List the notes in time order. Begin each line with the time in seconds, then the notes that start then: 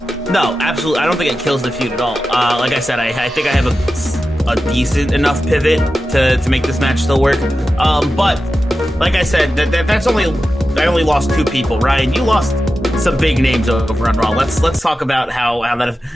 Already playing: A#3 F#4 D#5, riser
0.00 closed hi-hat
0.09 snare, closed hi-hat
0.26 A#1 F#3 D#4 A#4, snare, closed hi-hat
0.35 closed hi-hat
0.43 D#2, snare, closed hi-hat
0.52 closed hi-hat
0.60 snare, closed hi-hat
0.78 D#2, snare, closed hi-hat
0.86 snare
0.95 D#2, snare, closed hi-hat
1.04 snare
1.12 snare, closed hi-hat
1.29 D#2, snare, closed hi-hat
1.38 closed hi-hat
1.47 F#2, snare, closed hi-hat
1.64 snare, closed hi-hat
1.73 closed hi-hat
1.81 snare, closed hi-hat
1.90 F#3 D#4 A#4, closed hi-hat
1.98 snare, closed hi-hat
2.07 snare
2.16 snare, closed hi-hat
2.24 snare, closed hi-hat
2.33 D#2, snare, closed hi-hat
2.42 snare
2.50 snare, closed hi-hat
2.59 snare
2.67 D#2, snare, closed hi-hat
2.76 snare, closed hi-hat
2.85 reverse cymbal
3.54 D#2 A#3 F#4 D#5, kick, closed hi-hat, crash, impact
3.62 snare
3.71 kick, closed hi-hat
3.80 snare
3.88 snare, closed hi-hat
3.97 snare
4.05 snare, closed hi-hat
4.14 snare, closed hi-hat
4.23 closed hi-hat
4.40 C#2, kick, closed hi-hat
4.48 closed hi-hat
4.57 snare, closed hi-hat
4.66 F#3 D#4 A#4, snare, closed hi-hat
4.74 closed hi-hat
4.83 snare
4.91 D#2, kick, closed hi-hat
5.09 D#2, kick, closed hi-hat
5.17 snare
5.26 snare, closed hi-hat
5.35 snare
5.43 closed hi-hat
5.52 kick, closed hi-hat
5.60 closed hi-hat
5.78 F#3 D#4 A#4, kick, snare, closed hi-hat
5.86 closed hi-hat
5.95 snare, closed hi-hat
6.04 closed hi-hat
6.12 D#2, kick, snare, closed hi-hat
6.29 D#2 C#5, kick, closed hi-hat
6.38 snare
6.47 kick, closed hi-hat
6.55 snare
6.64 snare, closed hi-hat
6.73 snare
6.81 snare, closed hi-hat
6.90 snare, closed hi-hat
6.98 closed hi-hat
7.16 C#2, kick, closed hi-hat
7.24 closed hi-hat
7.33 snare, closed hi-hat
7.41 F#3 D#4 A#4, snare, closed hi-hat
7.50 closed hi-hat
7.59 snare
7.67 D#2, kick, closed hi-hat
7.85 D#2, kick, closed hi-hat
7.93 snare
8.02 snare, closed hi-hat
8.11 snare
8.19 closed hi-hat
8.28 kick, closed hi-hat
8.36 A#1, closed hi-hat
8.54 kick, snare, closed hi-hat
8.62 closed hi-hat
8.71 D#2, snare, closed hi-hat
8.75 snare, closed hi-hat
8.79 F#3 D#4 A#4, snare, closed hi-hat
8.84 snare, closed hi-hat
8.88 kick, snare, closed hi-hat
9.05 C#2 G#3 F4, kick, closed hi-hat
9.14 snare
9.23 kick, closed hi-hat
9.31 snare
9.40 snare, closed hi-hat
9.48 snare
9.57 snare, closed hi-hat
9.66 snare, closed hi-hat
9.74 closed hi-hat
9.92 B1, kick, closed hi-hat
10.00 closed hi-hat
10.09 snare, closed hi-hat
10.17 G#3 F4 C#5, snare, closed hi-hat
10.26 closed hi-hat
10.35 snare
10.43 C#2, kick, closed hi-hat
10.61 C#2, kick, closed hi-hat
10.69 snare
10.78 snare, closed hi-hat
10.86 snare
10.95 closed hi-hat
11.04 kick, closed hi-hat
11.12 closed hi-hat
11.29 G#3 F4 C#5, kick, snare, closed hi-hat
11.38 closed hi-hat
11.47 snare, closed hi-hat
11.55 closed hi-hat
11.64 C#2, kick, snare, closed hi-hat, zap
11.81 C#2, kick, closed hi-hat
11.90 snare
11.98 kick, closed hi-hat
12.07 snare
12.16 snare, closed hi-hat
12.24 snare
12.33 snare, closed hi-hat
12.42 snare, closed hi-hat
12.50 closed hi-hat
12.67 B1, kick, closed hi-hat
12.76 closed hi-hat
12.85 snare, closed hi-hat
12.93 G#3 F4 C#5, snare, closed hi-hat
13.02 closed hi-hat
13.10 snare
13.19 C#2, kick, closed hi-hat
13.28 closed hi-hat
13.36 C#2, kick, closed hi-hat
13.45 snare
13.54 snare, closed hi-hat
13.62 snare
13.71 closed hi-hat
13.79 kick, closed hi-hat
13.88 closed hi-hat, swell
13.97 snare
14.05 kick, closed hi-hat
14.14 closed hi-hat
14.23 D#2, snare, closed hi-hat
14.31 G#3 F4 C#5, closed hi-hat
14.40 kick, snare, closed hi-hat
14.44 snare, closed hi-hat
14.48 snare, closed hi-hat
14.57 D#2, kick, closed hi-hat
14.66 snare
14.74 kick, closed hi-hat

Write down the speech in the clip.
No, absolutely. I don't think it kills the feud at all. Uh, like I said, I, I think I have a, a decent enough pivot to, to make this match still work. Um, but like I said, that, that, that's only I only lost two people. Ryan, you lost some big names over on Raw. Let's let's talk about how how that